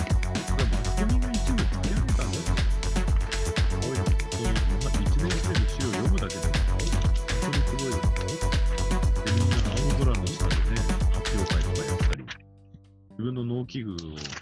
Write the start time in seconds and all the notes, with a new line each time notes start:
Already playing: F#3 E4 F#4 B4 E5 A5
0.10 F#1 F#2, kick, closed hi-hat, shaker
0.23 F#2, finger snap, closed hi-hat, shaker
0.35 F#3, snare, closed hi-hat, open hi-hat
0.47 F#1 F#2, snare, closed hi-hat, shaker
0.60 F#2, kick, snare, clap, closed hi-hat, shaker
0.72 snare, open hi-hat, shaker
0.85 F#1 F#2, closed hi-hat, open hi-hat
0.97 F#3, closed hi-hat, shaker
1.09 F#2, kick, closed hi-hat, shaker
1.22 F#2, closed hi-hat, shaker
1.34 F#1, snare, closed hi-hat, open hi-hat
1.47 E2, closed hi-hat, shaker
1.59 F#2, kick, snare, clap, closed hi-hat, high tom, shaker
1.72 F#1 F#2, high tom, shaker
1.83 F#3, snare, closed hi-hat, open hi-hat
1.96 F#2, kick, snare, closed hi-hat, mid tom, shaker
2.09 F#1 F#2 F#3 E4 A4, kick, closed hi-hat, crash, shaker
2.21 F#2, finger snap, closed hi-hat, shaker
2.33 F#3, closed hi-hat, open hi-hat
2.46 F#1 F#2, closed hi-hat, shaker
2.58 F#2, kick, snare, clap, closed hi-hat, shaker
2.70 shaker
2.83 F#1 F#2, finger snap, closed hi-hat, open hi-hat
2.96 F#3, snare, closed hi-hat, shaker
3.08 F#2, kick, closed hi-hat, shaker
3.20 F#2, closed hi-hat, shaker
3.32 F#1, clap, closed hi-hat, open hi-hat
3.45 E2, snare, closed hi-hat, shaker
3.57 F#2, kick, snare, clap, closed hi-hat, shaker
3.70 F#1 F#2, closed hi-hat, shaker
3.82 F#3, snare, closed hi-hat, open hi-hat
3.95 F#2, closed hi-hat, shaker
4.06 F#1 F#2, kick, closed hi-hat, shaker
4.19 finger snap, closed hi-hat, shaker
4.32 F#2, closed hi-hat, open hi-hat
4.44 F#1 F#3, snare, closed hi-hat, shaker
4.56 F#2, kick, snare, clap, closed hi-hat, shaker
4.69 F#2, snare, shaker
4.81 F#1, closed hi-hat, open hi-hat
4.94 E2, snare, closed hi-hat, shaker
5.06 F#2, kick, closed hi-hat, shaker
5.19 F#2, closed hi-hat, shaker
5.31 F#1 F#3, clap, closed hi-hat, open hi-hat
5.44 F#2, open hi-hat, shaker
5.55 F#2, kick, snare, clap, closed hi-hat, shaker
5.68 F#1, closed hi-hat, shaker
5.80 F#2, open hi-hat
5.93 F#3, closed hi-hat, shaker
6.05 F#1 F#2 B4, kick, closed hi-hat, shaker
6.18 F#2, finger snap, closed hi-hat, shaker
6.30 closed hi-hat, open hi-hat
6.42 F#1 E2, closed hi-hat, shaker
6.54 F#2, kick, snare, clap, closed hi-hat, shaker
6.68 F#2, shaker
6.79 F#1 F#3, finger snap, closed hi-hat, open hi-hat
6.92 F#2, snare, closed hi-hat, shaker
7.04 F#2, kick, closed hi-hat, shaker
7.17 closed hi-hat, shaker
7.29 F#1 F#2, clap, closed hi-hat, open hi-hat
7.42 F#3, snare, closed hi-hat, shaker
7.53 F#2, kick, snare, clap, closed hi-hat, shaker
7.67 F#1 F#2, closed hi-hat, shaker
7.78 snare, closed hi-hat, open hi-hat
7.92 E2, closed hi-hat, shaker
8.03 F#1 F#2, kick, closed hi-hat, shaker
8.16 F#2, finger snap, closed hi-hat, shaker
8.28 F#3, closed hi-hat, open hi-hat
8.41 F#1 F#2, snare, closed hi-hat, shaker
8.53 F#2, kick, snare, clap, closed hi-hat, shaker
8.66 snare, closed hi-hat, shaker
8.78 F#1 F#2, closed hi-hat, open hi-hat
8.91 F#3, snare, closed hi-hat, shaker
9.03 F#2, kick, closed hi-hat, shaker
9.16 F#2, closed hi-hat, shaker
9.27 F#2, clap, closed hi-hat, open hi-hat
9.40 E2, open hi-hat, shaker
9.52 F#2, kick, snare, clap, closed hi-hat, shaker
9.64 F#1 F#2, snare, closed hi-hat, shaker
9.77 F#3, open hi-hat
9.90 F#2, snare, closed hi-hat, shaker
10.01 F#1 F#2 A4, kick, closed hi-hat, shaker
10.14 F#2, finger snap, closed hi-hat, shaker
10.26 F#3, closed hi-hat, open hi-hat
10.40 F#1 F#2, closed hi-hat, shaker
10.51 F#2, kick, snare, clap, closed hi-hat, shaker
10.65 shaker
10.76 F#1 F#2, finger snap, closed hi-hat, open hi-hat
10.89 F#3, snare, closed hi-hat, shaker
11.00 F#2, kick, closed hi-hat, shaker
11.14 F#2, closed hi-hat, shaker
11.26 F#1, clap, closed hi-hat, open hi-hat
11.38 E2, snare, closed hi-hat, shaker
11.50 F#2, kick, snare, clap, closed hi-hat, shaker
11.63 F#1 F#2, closed hi-hat, shaker
11.75 F#3, snare, closed hi-hat, open hi-hat
11.88 F#2, closed hi-hat, shaker
12.00 F#1 F#2, kick, closed hi-hat, shaker